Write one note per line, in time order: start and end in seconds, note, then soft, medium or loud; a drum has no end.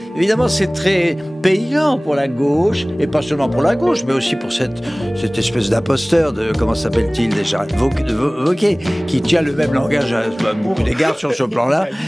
0.00 0.34 G3 medium
0.00 0.37 G3 medium
0.00 0.37 A#3 medium
0.00 0.36 F4 medium
0.00 0.37 F4 medium
0.00 0.37 A4 medium
0.00 0.39 A#4 medium
0.00 0.37 A5 medium
0.35 2.64 D#3 medium
0.35 2.65 D#4 medium
0.39 0.90 D#2 loud
0.39 2.68 D#3 medium
0.39 2.68 A#3 medium
0.39 2.68 G4 medium
0.39 2.67 G4 medium
0.39 2.68 D5 medium
0.46 2.69 D5 medium
2.53 2.67 F2 medium
2.69 3.02 F2 loud
2.69 3.46 F3 medium
2.69 3.47 D#4 medium
2.69 3.48 F#4 medium
2.75 3.45 A4 medium
3.09 3.41 A1 medium
3.43 3.79 A#1 loud
3.43 4.96 A#3 medium
3.43 4.97 A4 medium
3.48 4.99 A#3 medium
3.48 5.00 D4 medium
3.48 4.99 A4 medium
3.48 4.99 C5 medium
3.54 5.01 D5 medium
3.87 3.92 A#4 loud
4.09 4.25 G4 loud
4.26 4.86 F4 medium
4.62 4.95 A#1 medium
4.87 5.02 D4 medium
4.96 6.49 G3 medium
4.96 6.51 F4 medium
5.01 5.33 G1 loud
5.01 6.53 G3 medium
5.01 6.53 A#3 medium
5.01 6.53 F4 medium
5.01 6.13 F4 medium
5.01 6.53 A4 medium
5.01 6.53 A5 medium
5.07 6.55 A#4 medium
5.39 5.58 A#1 loud
5.60 5.75 A1 medium
5.77 6.10 G1 medium
6.15 6.48 D2 medium
6.50 8.79 D#3 medium
6.50 8.81 D#4 medium
6.50 8.83 G4 medium
6.50 8.83 D5 medium
6.54 7.06 D#2 loud
6.54 8.83 D#3 medium
6.54 8.83 A#3 medium
6.54 8.83 G4 medium
6.54 kick loud
6.54 closed hi-hat medium
6.54 shaker medium
6.61 8.84 D5 medium
6.91 7.08 A#4 loud
6.91 kick medium
6.91 closed hi-hat medium
6.91 shaker soft
7.08 7.18 F#4 medium
7.15 7.73 G4 loud
7.15 shaker soft
7.30 finger snap medium
7.30 snare loud
7.30 closed hi-hat medium
7.30 shaker medium
7.69 7.92 F4 medium
7.69 kick medium
7.69 closed hi-hat medium
7.69 shaker medium
7.91 9.21 D#4 medium
7.91 kick medium
7.91 shaker medium
8.09 closed hi-hat medium
8.09 shaker medium
8.46 closed hi-hat medium
8.46 shaker soft
8.69 8.83 F2 medium
8.69 shaker soft
8.83 9.18 F2 loud
8.83 9.61 F3 medium
8.83 9.62 D#4 medium
8.83 9.63 F#4 medium
8.83 snare loud
8.83 closed hi-hat medium
8.83 shaker medium
8.88 9.60 A4 medium
8.88 finger snap medium
9.23 9.57 A1 loud
9.23 closed hi-hat medium
9.23 shaker soft
9.46 shaker soft
9.58 10.92 A#3 medium
9.58 10.92 A4 medium
9.62 9.95 A#1 loud
9.62 10.92 A#3 medium
9.62 10.92 D4 medium
9.62 10.92 A4 medium
9.62 10.92 C5 medium
9.62 closed hi-hat medium
9.62 shaker medium
9.69 10.92 D5 medium
9.99 10.24 G4 medium
9.99 closed hi-hat medium
9.99 shaker soft
10.23 10.92 A4 loud
10.23 shaker soft
10.38 finger snap medium
10.38 snare loud
10.38 closed hi-hat medium
10.38 shaker medium
10.77 10.92 A#1 medium
10.77 kick loud
10.77 closed hi-hat medium
10.77 shaker medium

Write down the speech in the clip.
évidemment, c'est très payant pour la gauche, et pas seulement pour la gauche, mais aussi pour cette, cette espèce d'imposteur de, comment s'appelle-t-il déjà, qui tient le même langage à à beaucoup d'égards sur ce plan-là.